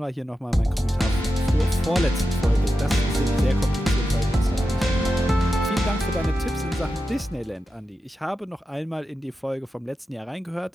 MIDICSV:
0, 0, Header, 1, 6, 480
1, 0, Start_track
1, 0, Key_signature, -1, "major"
1, 0, Tempo, 476190
1, 534, Time_signature, 4, 2, 24, 8
1, 10664, End_track
2, 0, Start_track
2, 0, Title_t, "Alto saxophone"
2, 0, Program_c, 0, 65
2, 4854, Note_on_c, 0, 72, 109
2, 5300, Note_off_c, 0, 72, 0
2, 5332, Note_on_c, 0, 69, 100
2, 5556, Note_off_c, 0, 69, 0
2, 5572, Note_on_c, 0, 69, 104
2, 6019, Note_off_c, 0, 69, 0
2, 6056, Note_on_c, 0, 67, 97
2, 7455, Note_off_c, 0, 67, 0
2, 10664, End_track
3, 0, Start_track
3, 0, Title_t, "Tine electric piano"
3, 0, Program_c, 1, 4
3, 2454, Note_on_c, 1, 58, 86
3, 2454, Note_on_c, 1, 62, 83
3, 2454, Note_on_c, 1, 67, 80
3, 2454, Note_on_c, 1, 70, 98
3, 3145, Note_off_c, 1, 58, 0
3, 3145, Note_off_c, 1, 62, 0
3, 3145, Note_off_c, 1, 67, 0
3, 3146, Note_off_c, 1, 70, 0
3, 3174, Note_on_c, 1, 58, 88
3, 3174, Note_on_c, 1, 62, 80
3, 3175, Note_on_c, 1, 67, 79
3, 3175, Note_on_c, 1, 70, 97
3, 3462, Note_off_c, 1, 58, 0
3, 3462, Note_off_c, 1, 62, 0
3, 3462, Note_off_c, 1, 67, 0
3, 3462, Note_off_c, 1, 70, 0
3, 4373, Note_on_c, 1, 57, 89
3, 4373, Note_on_c, 1, 60, 82
3, 4373, Note_on_c, 1, 65, 82
3, 4374, Note_on_c, 1, 69, 100
3, 5065, Note_off_c, 1, 57, 0
3, 5065, Note_off_c, 1, 60, 0
3, 5065, Note_off_c, 1, 65, 0
3, 5065, Note_off_c, 1, 69, 0
3, 5093, Note_on_c, 1, 57, 88
3, 5093, Note_on_c, 1, 65, 82
3, 5094, Note_on_c, 1, 60, 81
3, 5094, Note_on_c, 1, 69, 97
3, 5381, Note_off_c, 1, 57, 0
3, 5382, Note_off_c, 1, 60, 0
3, 5382, Note_off_c, 1, 65, 0
3, 5382, Note_off_c, 1, 69, 0
3, 6294, Note_on_c, 1, 60, 90
3, 6294, Note_on_c, 1, 62, 83
3, 6294, Note_on_c, 1, 64, 81
3, 6294, Note_on_c, 1, 67, 103
3, 6985, Note_off_c, 1, 60, 0
3, 6985, Note_off_c, 1, 62, 0
3, 6985, Note_off_c, 1, 64, 0
3, 6985, Note_off_c, 1, 67, 0
3, 7014, Note_on_c, 1, 60, 91
3, 7014, Note_on_c, 1, 62, 81
3, 7014, Note_on_c, 1, 64, 82
3, 7014, Note_on_c, 1, 67, 100
3, 7302, Note_off_c, 1, 60, 0
3, 7302, Note_off_c, 1, 62, 0
3, 7302, Note_off_c, 1, 64, 0
3, 7302, Note_off_c, 1, 67, 0
3, 10664, End_track
4, 0, Start_track
4, 0, Title_t, "Analog synth pad"
4, 0, Program_c, 2, 89
4, 535, Note_on_c, 2, 53, 75
4, 535, Note_on_c, 2, 60, 72
4, 535, Note_on_c, 2, 69, 84
4, 536, Note_on_c, 2, 57, 70
4, 2435, Note_off_c, 2, 53, 0
4, 2435, Note_off_c, 2, 60, 0
4, 2435, Note_off_c, 2, 69, 0
4, 2436, Note_off_c, 2, 57, 0
4, 2453, Note_on_c, 2, 50, 78
4, 2454, Note_on_c, 2, 58, 72
4, 2454, Note_on_c, 2, 67, 85
4, 2455, Note_on_c, 2, 55, 73
4, 4354, Note_off_c, 2, 50, 0
4, 4355, Note_off_c, 2, 55, 0
4, 4355, Note_off_c, 2, 58, 0
4, 4355, Note_off_c, 2, 67, 0
4, 4374, Note_on_c, 2, 69, 87
4, 4375, Note_on_c, 2, 53, 79
4, 4375, Note_on_c, 2, 57, 71
4, 4375, Note_on_c, 2, 60, 71
4, 6275, Note_off_c, 2, 57, 0
4, 6275, Note_off_c, 2, 60, 0
4, 6275, Note_off_c, 2, 69, 0
4, 6276, Note_off_c, 2, 53, 0
4, 6293, Note_on_c, 2, 60, 72
4, 6294, Note_on_c, 2, 62, 73
4, 6294, Note_on_c, 2, 67, 87
4, 6295, Note_on_c, 2, 52, 80
4, 8194, Note_off_c, 2, 60, 0
4, 8195, Note_off_c, 2, 52, 0
4, 8195, Note_off_c, 2, 62, 0
4, 8195, Note_off_c, 2, 67, 0
4, 10664, End_track
5, 0, Start_track
5, 0, Title_t, "Fingered electric bass"
5, 0, Program_c, 3, 33
5, 533, Note_on_c, 3, 29, 95
5, 636, Note_off_c, 3, 29, 0
5, 657, Note_on_c, 3, 29, 79
5, 757, Note_off_c, 3, 29, 0
5, 777, Note_on_c, 3, 29, 90
5, 979, Note_off_c, 3, 29, 0
5, 1014, Note_on_c, 3, 29, 93
5, 1218, Note_off_c, 3, 29, 0
5, 1256, Note_on_c, 3, 29, 87
5, 1459, Note_off_c, 3, 29, 0
5, 1494, Note_on_c, 3, 41, 86
5, 1698, Note_off_c, 3, 41, 0
5, 1735, Note_on_c, 3, 29, 86
5, 1836, Note_off_c, 3, 29, 0
5, 1974, Note_on_c, 3, 29, 87
5, 2076, Note_off_c, 3, 29, 0
5, 2214, Note_on_c, 3, 29, 96
5, 2418, Note_off_c, 3, 29, 0
5, 2454, Note_on_c, 3, 31, 96
5, 2556, Note_off_c, 3, 31, 0
5, 2575, Note_on_c, 3, 31, 83
5, 2676, Note_off_c, 3, 31, 0
5, 2696, Note_on_c, 3, 31, 89
5, 2899, Note_off_c, 3, 31, 0
5, 2933, Note_on_c, 3, 31, 92
5, 3138, Note_off_c, 3, 31, 0
5, 3175, Note_on_c, 3, 31, 87
5, 3379, Note_off_c, 3, 31, 0
5, 3413, Note_on_c, 3, 43, 90
5, 3618, Note_off_c, 3, 43, 0
5, 3654, Note_on_c, 3, 31, 88
5, 3756, Note_off_c, 3, 31, 0
5, 3892, Note_on_c, 3, 31, 88
5, 3995, Note_off_c, 3, 31, 0
5, 4133, Note_on_c, 3, 31, 97
5, 4338, Note_off_c, 3, 31, 0
5, 4372, Note_on_c, 3, 29, 96
5, 4475, Note_off_c, 3, 29, 0
5, 4493, Note_on_c, 3, 29, 81
5, 4596, Note_off_c, 3, 29, 0
5, 4612, Note_on_c, 3, 29, 91
5, 4817, Note_off_c, 3, 29, 0
5, 4852, Note_on_c, 3, 29, 91
5, 5057, Note_off_c, 3, 29, 0
5, 5092, Note_on_c, 3, 29, 88
5, 5297, Note_off_c, 3, 29, 0
5, 5333, Note_on_c, 3, 41, 92
5, 5537, Note_off_c, 3, 41, 0
5, 5573, Note_on_c, 3, 29, 87
5, 5676, Note_off_c, 3, 29, 0
5, 5813, Note_on_c, 3, 29, 85
5, 5916, Note_off_c, 3, 29, 0
5, 6054, Note_on_c, 3, 29, 99
5, 6258, Note_off_c, 3, 29, 0
5, 6295, Note_on_c, 3, 36, 96
5, 6396, Note_off_c, 3, 36, 0
5, 6414, Note_on_c, 3, 36, 85
5, 6516, Note_off_c, 3, 36, 0
5, 6533, Note_on_c, 3, 36, 91
5, 6737, Note_off_c, 3, 36, 0
5, 7012, Note_on_c, 3, 36, 90
5, 7217, Note_off_c, 3, 36, 0
5, 7254, Note_on_c, 3, 31, 92
5, 7458, Note_off_c, 3, 31, 0
5, 7492, Note_on_c, 3, 36, 88
5, 7595, Note_off_c, 3, 36, 0
5, 7734, Note_on_c, 3, 36, 88
5, 7836, Note_off_c, 3, 36, 0
5, 7972, Note_on_c, 3, 36, 102
5, 8177, Note_off_c, 3, 36, 0
5, 10664, End_track
6, 0, Start_track
6, 0, Title_t, "Drums"
6, 533, Note_on_c, 9, 42, 52
6, 534, Note_on_c, 9, 36, 117
6, 634, Note_off_c, 9, 42, 0
6, 635, Note_off_c, 9, 36, 0
6, 654, Note_on_c, 9, 42, 26
6, 754, Note_off_c, 9, 42, 0
6, 773, Note_on_c, 9, 42, 90
6, 874, Note_off_c, 9, 42, 0
6, 894, Note_on_c, 9, 42, 52
6, 994, Note_off_c, 9, 42, 0
6, 1014, Note_on_c, 9, 36, 113
6, 1014, Note_on_c, 9, 38, 108
6, 1014, Note_on_c, 9, 42, 52
6, 1115, Note_off_c, 9, 36, 0
6, 1115, Note_off_c, 9, 38, 0
6, 1115, Note_off_c, 9, 42, 0
6, 1135, Note_on_c, 9, 42, 25
6, 1236, Note_off_c, 9, 42, 0
6, 1254, Note_on_c, 9, 42, 90
6, 1355, Note_off_c, 9, 42, 0
6, 1374, Note_on_c, 9, 42, 51
6, 1475, Note_off_c, 9, 42, 0
6, 1494, Note_on_c, 9, 36, 114
6, 1495, Note_on_c, 9, 42, 51
6, 1595, Note_off_c, 9, 36, 0
6, 1596, Note_off_c, 9, 42, 0
6, 1615, Note_on_c, 9, 38, 35
6, 1615, Note_on_c, 9, 42, 26
6, 1715, Note_off_c, 9, 38, 0
6, 1715, Note_off_c, 9, 42, 0
6, 1735, Note_on_c, 9, 42, 91
6, 1835, Note_off_c, 9, 42, 0
6, 1854, Note_on_c, 9, 42, 52
6, 1955, Note_off_c, 9, 42, 0
6, 1974, Note_on_c, 9, 36, 112
6, 1974, Note_on_c, 9, 38, 111
6, 1974, Note_on_c, 9, 42, 51
6, 2074, Note_off_c, 9, 38, 0
6, 2074, Note_off_c, 9, 42, 0
6, 2075, Note_off_c, 9, 36, 0
6, 2094, Note_on_c, 9, 42, 25
6, 2195, Note_off_c, 9, 42, 0
6, 2213, Note_on_c, 9, 42, 91
6, 2314, Note_off_c, 9, 42, 0
6, 2332, Note_on_c, 9, 42, 52
6, 2433, Note_off_c, 9, 42, 0
6, 2453, Note_on_c, 9, 42, 52
6, 2454, Note_on_c, 9, 36, 124
6, 2554, Note_off_c, 9, 36, 0
6, 2554, Note_off_c, 9, 42, 0
6, 2574, Note_on_c, 9, 42, 25
6, 2674, Note_off_c, 9, 42, 0
6, 2693, Note_on_c, 9, 42, 91
6, 2794, Note_off_c, 9, 42, 0
6, 2813, Note_on_c, 9, 42, 50
6, 2914, Note_off_c, 9, 42, 0
6, 2932, Note_on_c, 9, 38, 116
6, 2932, Note_on_c, 9, 42, 51
6, 2934, Note_on_c, 9, 36, 119
6, 3033, Note_off_c, 9, 38, 0
6, 3033, Note_off_c, 9, 42, 0
6, 3034, Note_off_c, 9, 36, 0
6, 3053, Note_on_c, 9, 42, 25
6, 3154, Note_off_c, 9, 42, 0
6, 3173, Note_on_c, 9, 42, 91
6, 3273, Note_off_c, 9, 42, 0
6, 3293, Note_on_c, 9, 42, 50
6, 3394, Note_off_c, 9, 42, 0
6, 3413, Note_on_c, 9, 36, 117
6, 3413, Note_on_c, 9, 42, 51
6, 3514, Note_off_c, 9, 36, 0
6, 3514, Note_off_c, 9, 42, 0
6, 3534, Note_on_c, 9, 42, 26
6, 3635, Note_off_c, 9, 42, 0
6, 3653, Note_on_c, 9, 42, 89
6, 3754, Note_off_c, 9, 42, 0
6, 3774, Note_on_c, 9, 42, 51
6, 3875, Note_off_c, 9, 42, 0
6, 3893, Note_on_c, 9, 36, 118
6, 3894, Note_on_c, 9, 38, 116
6, 3894, Note_on_c, 9, 42, 49
6, 3994, Note_off_c, 9, 36, 0
6, 3995, Note_off_c, 9, 38, 0
6, 3995, Note_off_c, 9, 42, 0
6, 4014, Note_on_c, 9, 42, 24
6, 4115, Note_off_c, 9, 42, 0
6, 4135, Note_on_c, 9, 42, 87
6, 4235, Note_off_c, 9, 42, 0
6, 4255, Note_on_c, 9, 42, 53
6, 4355, Note_off_c, 9, 42, 0
6, 4373, Note_on_c, 9, 36, 125
6, 4373, Note_on_c, 9, 42, 50
6, 4473, Note_off_c, 9, 36, 0
6, 4474, Note_off_c, 9, 42, 0
6, 4493, Note_on_c, 9, 42, 24
6, 4593, Note_off_c, 9, 42, 0
6, 4612, Note_on_c, 9, 42, 86
6, 4713, Note_off_c, 9, 42, 0
6, 4733, Note_on_c, 9, 42, 50
6, 4834, Note_off_c, 9, 42, 0
6, 4853, Note_on_c, 9, 36, 115
6, 4854, Note_on_c, 9, 38, 122
6, 4854, Note_on_c, 9, 42, 49
6, 4954, Note_off_c, 9, 36, 0
6, 4955, Note_off_c, 9, 38, 0
6, 4955, Note_off_c, 9, 42, 0
6, 4974, Note_on_c, 9, 42, 24
6, 5074, Note_off_c, 9, 42, 0
6, 5093, Note_on_c, 9, 42, 84
6, 5194, Note_off_c, 9, 42, 0
6, 5213, Note_on_c, 9, 42, 48
6, 5314, Note_off_c, 9, 42, 0
6, 5333, Note_on_c, 9, 36, 123
6, 5333, Note_on_c, 9, 42, 50
6, 5434, Note_off_c, 9, 36, 0
6, 5434, Note_off_c, 9, 42, 0
6, 5452, Note_on_c, 9, 38, 37
6, 5452, Note_on_c, 9, 42, 25
6, 5553, Note_off_c, 9, 38, 0
6, 5553, Note_off_c, 9, 42, 0
6, 5572, Note_on_c, 9, 42, 85
6, 5673, Note_off_c, 9, 42, 0
6, 5693, Note_on_c, 9, 42, 49
6, 5794, Note_off_c, 9, 42, 0
6, 5814, Note_on_c, 9, 36, 121
6, 5814, Note_on_c, 9, 38, 121
6, 5814, Note_on_c, 9, 42, 48
6, 5915, Note_off_c, 9, 36, 0
6, 5915, Note_off_c, 9, 38, 0
6, 5915, Note_off_c, 9, 42, 0
6, 5934, Note_on_c, 9, 42, 24
6, 6035, Note_off_c, 9, 42, 0
6, 6053, Note_on_c, 9, 42, 84
6, 6154, Note_off_c, 9, 42, 0
6, 6173, Note_on_c, 9, 42, 52
6, 6273, Note_off_c, 9, 42, 0
6, 6293, Note_on_c, 9, 42, 49
6, 6294, Note_on_c, 9, 36, 124
6, 6394, Note_off_c, 9, 42, 0
6, 6395, Note_off_c, 9, 36, 0
6, 6413, Note_on_c, 9, 42, 24
6, 6514, Note_off_c, 9, 42, 0
6, 6533, Note_on_c, 9, 42, 86
6, 6634, Note_off_c, 9, 42, 0
6, 6653, Note_on_c, 9, 42, 48
6, 6753, Note_off_c, 9, 42, 0
6, 6774, Note_on_c, 9, 38, 116
6, 6774, Note_on_c, 9, 42, 48
6, 6775, Note_on_c, 9, 36, 117
6, 6875, Note_off_c, 9, 36, 0
6, 6875, Note_off_c, 9, 38, 0
6, 6875, Note_off_c, 9, 42, 0
6, 6894, Note_on_c, 9, 42, 25
6, 6995, Note_off_c, 9, 42, 0
6, 7015, Note_on_c, 9, 42, 83
6, 7116, Note_off_c, 9, 42, 0
6, 7135, Note_on_c, 9, 42, 47
6, 7235, Note_off_c, 9, 42, 0
6, 7254, Note_on_c, 9, 36, 121
6, 7255, Note_on_c, 9, 42, 50
6, 7355, Note_off_c, 9, 36, 0
6, 7356, Note_off_c, 9, 42, 0
6, 7376, Note_on_c, 9, 42, 24
6, 7476, Note_off_c, 9, 42, 0
6, 7494, Note_on_c, 9, 42, 87
6, 7595, Note_off_c, 9, 42, 0
6, 7614, Note_on_c, 9, 42, 49
6, 7715, Note_off_c, 9, 42, 0
6, 7734, Note_on_c, 9, 36, 117
6, 7734, Note_on_c, 9, 38, 115
6, 7734, Note_on_c, 9, 42, 48
6, 7835, Note_off_c, 9, 36, 0
6, 7835, Note_off_c, 9, 38, 0
6, 7835, Note_off_c, 9, 42, 0
6, 7854, Note_on_c, 9, 42, 24
6, 7955, Note_off_c, 9, 42, 0
6, 7975, Note_on_c, 9, 42, 83
6, 8076, Note_off_c, 9, 42, 0
6, 8095, Note_on_c, 9, 42, 49
6, 8195, Note_off_c, 9, 42, 0
6, 10664, End_track
0, 0, End_of_file